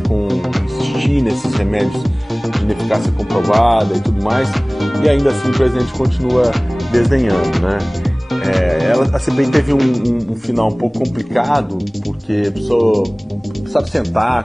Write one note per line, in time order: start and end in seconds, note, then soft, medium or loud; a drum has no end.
0.04 0.19 C2 loud
0.04 2.03 D#3 medium
0.04 2.03 C5 medium
0.04 2.03 A#5 medium
0.04 kick loud
0.04 closed hi-hat medium
0.19 0.28 C3 soft
0.30 0.39 C3 loud
0.30 open hi-hat loud
0.44 0.51 C3 loud
0.44 closed hi-hat medium
0.54 0.72 C2 loud
0.54 0.67 D#3 medium
0.54 0.67 A#3 medium
0.54 0.67 C4 medium
0.54 0.67 D4 medium
0.54 0.67 G4 medium
0.54 kick loud
0.54 clap loud
0.69 0.91 D#3 medium
0.69 0.91 A#3 medium
0.69 0.91 C4 medium
0.69 0.91 D4 medium
0.69 0.91 G4 medium
0.69 open hi-hat medium
0.80 0.89 C3 loud
0.80 open hi-hat loud
0.94 1.01 C3 medium
0.94 1.04 D#3 loud
0.94 1.04 A#3 medium
0.94 1.04 C4 medium
0.94 1.04 D4 medium
0.94 1.04 G4 loud
0.94 closed hi-hat soft
1.05 1.14 C2 medium
1.05 kick loud
1.05 closed hi-hat medium
1.19 1.28 C3 soft
1.19 closed hi-hat medium
1.30 1.39 C3 medium
1.30 open hi-hat loud
1.44 1.51 C3 medium
1.44 2.04 D#3 medium
1.44 2.04 A#3 medium
1.44 2.04 C4 medium
1.44 2.04 D4 medium
1.44 2.04 G4 medium
1.44 closed hi-hat soft
1.55 1.72 C2 loud
1.55 kick loud
1.55 clap loud
1.55 closed hi-hat medium
1.80 1.89 C3 loud
1.80 open hi-hat loud
1.94 2.01 C3 medium
1.94 closed hi-hat medium
2.05 2.22 A#1 loud
2.05 3.78 D4 medium
2.05 3.78 A#4 medium
2.05 3.78 G#5 medium
2.05 kick loud
2.05 closed hi-hat medium
2.05 shaker medium
2.20 shaker soft
2.30 2.39 A#2 medium
2.30 open hi-hat loud
2.44 2.51 A#2 loud
2.44 closed hi-hat soft
2.44 shaker medium
2.55 2.72 A#1 loud
2.55 2.66 F3 medium
2.55 2.66 A#3 medium
2.55 2.66 C4 medium
2.55 2.66 D4 medium
2.55 2.66 G#4 medium
2.55 kick loud
2.55 clap loud
2.55 shaker medium
2.69 2.79 F3 medium
2.69 2.79 A#3 medium
2.69 2.79 C4 medium
2.69 2.79 D4 medium
2.69 2.79 G#4 loud
2.69 shaker soft
2.80 2.89 A#2 loud
2.80 open hi-hat loud
2.94 3.01 A#2 medium
2.94 3.27 F3 medium
2.94 3.27 A#3 medium
2.94 3.28 C4 medium
2.94 3.28 D4 medium
2.94 3.28 G#4 loud
2.94 closed hi-hat soft
2.94 shaker medium
3.05 3.14 A#1 medium
3.05 kick loud
3.05 closed hi-hat medium
3.05 shaker medium
3.19 closed hi-hat medium
3.19 shaker soft
3.30 3.39 A#2 loud
3.30 3.79 F3 medium
3.30 3.79 A#3 medium
3.30 3.79 C4 medium
3.30 3.79 D4 medium
3.30 3.51 G4 medium
3.30 3.79 G#4 loud
3.30 open hi-hat loud
3.44 3.51 A#2 medium
3.44 closed hi-hat soft
3.44 shaker medium
3.55 3.64 A#1 loud
3.55 kick loud
3.55 clap loud
3.55 closed hi-hat medium
3.55 shaker medium
3.70 shaker soft
3.80 3.89 G#2 loud
3.80 8.01 G#3 medium
3.80 5.78 C4 medium
3.80 5.78 G5 medium
3.80 open hi-hat loud
3.94 4.01 G#2 medium
3.94 closed hi-hat medium
3.94 shaker medium
4.05 4.19 G#1 loud
4.05 kick loud
4.05 closed hi-hat medium
4.05 shaker medium
4.19 4.28 G#2 soft
4.19 shaker soft
4.30 4.39 G#2 loud
4.30 4.51 A#4 medium
4.30 open hi-hat medium
4.44 4.51 G#2 loud
4.44 closed hi-hat medium
4.44 shaker medium
4.55 4.72 G#1 loud
4.55 4.67 G#3 medium
4.55 4.67 A#3 medium
4.55 4.67 C4 medium
4.55 4.67 D#4 medium
4.55 4.67 G4 medium
4.55 kick loud
4.55 clap loud
4.55 shaker medium
4.69 4.91 G#3 medium
4.69 4.91 A#3 medium
4.69 4.91 C4 medium
4.69 4.91 D#4 medium
4.69 4.91 G4 medium
4.69 open hi-hat medium
4.69 shaker soft
4.80 4.89 G#2 medium
4.80 5.16 A#4 medium
4.80 open hi-hat loud
4.94 5.01 G#2 medium
4.94 5.04 G#3 loud
4.94 5.04 A#3 medium
4.94 5.04 C4 medium
4.94 5.04 D#4 medium
4.94 5.05 G4 loud
4.94 closed hi-hat soft
4.94 shaker medium
5.05 5.14 G#1 medium
5.05 kick loud
5.05 closed hi-hat medium
5.05 shaker medium
5.19 5.28 G#2 soft
5.19 5.86 G4 loud
5.19 closed hi-hat medium
5.19 shaker soft
5.30 5.39 G#2 loud
5.30 open hi-hat loud
5.44 5.51 G#2 medium
5.44 5.79 G#3 medium
5.44 5.79 A#3 medium
5.44 5.79 C4 medium
5.44 5.79 D#4 medium
5.44 5.79 G4 medium
5.44 closed hi-hat medium
5.44 shaker medium
5.55 5.64 G#1 loud
5.55 kick loud
5.55 clap loud
5.55 closed hi-hat medium
5.55 shaker medium
5.70 shaker soft
5.80 5.89 F1 loud
5.80 8.03 D#4 medium
5.80 8.03 F5 medium
5.80 open hi-hat loud
5.94 6.01 F1 medium
5.94 closed hi-hat medium
5.94 shaker medium
6.05 6.22 F2 loud
6.05 kick loud
6.05 closed hi-hat medium
6.05 shaker medium
6.20 shaker soft
6.30 6.39 F1 loud
6.30 open hi-hat loud
6.44 6.51 F1 loud
6.44 closed hi-hat medium
6.44 shaker medium
6.54 6.72 F2 loud
6.54 6.66 F3 medium
6.54 6.66 G#3 medium
6.54 6.66 C4 medium
6.54 6.66 D#4 medium
6.54 6.66 G4 medium
6.54 kick loud
6.54 clap loud
6.54 shaker medium
6.69 6.79 F3 medium
6.69 6.79 G#3 medium
6.69 6.79 C4 medium
6.69 6.79 D#4 medium
6.69 6.79 G4 loud
6.69 shaker soft
6.80 6.89 F1 loud
6.80 open hi-hat loud
6.94 7.01 F1 medium
6.94 7.27 F3 medium
6.94 7.27 G#3 medium
6.94 7.27 C4 medium
6.94 7.27 D#4 medium
6.94 7.28 G4 loud
6.94 closed hi-hat medium
6.94 shaker medium
7.05 7.14 F2 medium
7.05 kick loud
7.05 closed hi-hat medium
7.05 shaker medium
7.19 closed hi-hat medium
7.19 shaker soft
7.29 7.39 F1 loud
7.29 8.03 F3 medium
7.29 8.04 G#3 medium
7.29 8.04 C4 medium
7.29 8.04 D#4 medium
7.29 7.51 G4 medium
7.29 8.04 G4 loud
7.29 open hi-hat loud
7.44 7.51 F1 medium
7.44 closed hi-hat medium
7.44 shaker medium
7.54 7.64 F2 loud
7.54 kick loud
7.54 clap loud
7.54 closed hi-hat medium
7.54 shaker medium
7.70 shaker soft
7.80 7.89 F1 loud
7.80 open hi-hat loud
7.94 8.01 F1 medium
7.94 closed hi-hat medium
7.94 shaker medium
8.05 8.19 C2 loud
8.05 10.03 C4 medium
8.05 10.03 A#4 medium
8.05 10.03 D#6 medium
8.05 kick loud
8.05 closed hi-hat medium
8.05 shaker medium
8.20 8.28 C3 soft
8.20 shaker soft
8.30 8.39 C3 loud
8.30 8.51 A#4 medium
8.30 open hi-hat medium
8.44 8.51 C3 loud
8.44 closed hi-hat medium
8.44 shaker medium
8.55 8.72 C2 loud
8.55 8.67 D#3 medium
8.55 8.67 A#3 medium
8.55 8.67 C4 medium
8.55 8.67 D4 medium
8.55 8.67 G4 medium
8.55 kick loud
8.55 clap loud
8.55 shaker medium
8.69 8.91 D#3 medium
8.69 8.91 A#3 medium
8.69 8.91 C4 medium
8.69 8.91 D4 medium
8.69 8.91 G4 medium
8.69 open hi-hat medium
8.69 shaker soft
8.80 8.89 C3 loud
8.80 open hi-hat loud
8.94 9.01 C3 medium
8.94 9.04 D#3 loud
8.94 9.04 A#3 medium
8.94 9.04 C4 medium
8.94 9.05 D4 medium
8.94 9.05 G4 loud
8.94 closed hi-hat medium
8.94 shaker medium
9.05 9.14 C2 medium
9.05 kick loud
9.05 closed hi-hat medium
9.05 shaker medium
9.19 9.28 C3 soft
9.19 closed hi-hat medium
9.19 shaker soft
9.30 9.39 C3 loud
9.30 open hi-hat loud
9.44 9.51 C3 medium
9.44 10.04 D#3 medium
9.44 10.04 A#3 medium
9.44 10.04 C4 medium
9.44 10.04 D4 medium
9.44 10.04 G4 medium
9.44 closed hi-hat medium
9.44 shaker medium
9.55 9.72 C2 medium
9.55 kick loud
9.55 clap loud
9.55 closed hi-hat medium
9.55 shaker medium
9.69 clap soft
9.69 shaker soft
9.80 9.89 C3 medium
9.80 snare medium
9.80 open hi-hat loud
9.94 10.01 C3 medium
9.94 closed hi-hat medium
9.94 shaker medium
10.05 10.22 A#1 medium
10.05 11.78 D4 medium
10.05 11.78 A#4 medium
10.05 closed hi-hat medium
10.05 shaker medium
10.20 shaker soft
10.30 10.39 A#2 loud
10.44 10.51 A#2 medium
10.44 closed hi-hat medium
10.44 shaker medium
10.55 10.72 A#1 loud
10.55 10.66 F3 medium
10.55 10.66 A#3 medium
10.55 10.66 C4 medium
10.55 10.66 D4 medium
10.55 10.66 G#4 medium
10.55 shaker soft
10.69 10.79 F3 medium
10.69 10.79 A#3 medium
10.69 10.79 C4 medium
10.69 10.79 D4 medium
10.69 10.80 G#4 loud
10.69 shaker soft
10.80 10.89 A#2 medium
10.94 11.01 A#2 medium
10.94 11.27 F3 medium
10.94 11.27 A#3 medium
10.94 11.28 C4 medium
10.94 11.28 D4 medium
10.94 11.28 G#4 medium
10.94 closed hi-hat soft
10.94 shaker medium
11.05 11.14 A#1 medium
11.05 closed hi-hat medium
11.05 shaker medium
11.19 closed hi-hat medium
11.19 shaker soft
11.30 11.39 A#2 loud
11.30 11.79 F3 medium
11.30 11.79 A#3 medium
11.30 11.79 C4 medium
11.30 11.79 D4 medium
11.30 11.79 G#4 medium
11.44 11.51 A#2 medium
11.44 closed hi-hat medium
11.44 shaker medium
11.55 11.64 A#1 loud
11.55 closed hi-hat medium
11.55 shaker medium
11.70 shaker soft
11.79 11.89 G#2 loud
11.79 14.43 G#3 medium
11.79 13.78 C4 medium
11.79 13.78 G5 medium
11.79 closed hi-hat soft
11.87 closed hi-hat medium
11.94 12.01 G#2 medium
11.94 closed hi-hat medium
11.94 shaker medium
12.05 12.19 G#1 medium
12.05 closed hi-hat medium
12.05 shaker soft
12.19 12.28 G#2 soft
12.19 shaker soft
12.30 12.39 G#2 loud
12.44 12.51 G#2 loud
12.44 closed hi-hat soft
12.44 shaker medium
12.54 12.72 G#1 loud
12.54 12.67 G#3 medium
12.54 12.67 A#3 medium
12.54 12.67 C4 medium
12.54 12.67 D#4 medium
12.54 12.67 G4 medium
12.54 shaker soft
12.69 12.91 G#3 medium
12.69 12.91 A#3 medium
12.69 12.91 C4 medium
12.69 12.91 D#4 medium
12.69 12.91 G4 medium
12.69 shaker soft
12.80 12.89 G#2 medium
12.80 closed hi-hat soft
12.94 13.01 G#2 medium
12.94 13.04 G#3 medium
12.94 13.04 A#3 medium
12.94 13.04 C4 medium
12.94 13.04 D#4 medium
12.94 13.05 G4 loud
12.94 closed hi-hat soft
12.94 shaker medium
13.05 13.14 G#1 medium
13.05 closed hi-hat medium
13.05 shaker soft
13.19 13.28 G#2 soft
13.19 closed hi-hat medium
13.19 shaker soft
13.30 13.39 G#2 loud
13.30 closed hi-hat soft
13.44 13.51 G#2 medium
13.44 13.79 G#3 medium
13.44 13.79 A#3 medium
13.44 13.79 C4 medium
13.44 13.79 D#4 medium
13.44 13.79 G4 medium
13.44 closed hi-hat soft
13.44 shaker medium
13.55 13.64 G#1 loud
13.55 closed hi-hat medium
13.55 shaker medium
13.70 shaker soft
13.79 13.89 F1 loud
13.79 14.43 D#4 medium
13.79 14.43 F5 medium
13.79 closed hi-hat soft
13.87 closed hi-hat medium
13.94 14.01 F1 medium
13.94 closed hi-hat medium
13.94 shaker medium
14.05 14.22 F2 medium
14.05 closed hi-hat medium
14.05 shaker medium
14.20 shaker soft
14.30 14.39 F1 medium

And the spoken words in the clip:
com insistir nesses remédios de ineficácia comprovada e tudo mais, e ainda assim o presidente continua desdenhando, né? É, ela, a CPI teve um, um, um, final um pouco complicado, porque precisou, precisava sentar,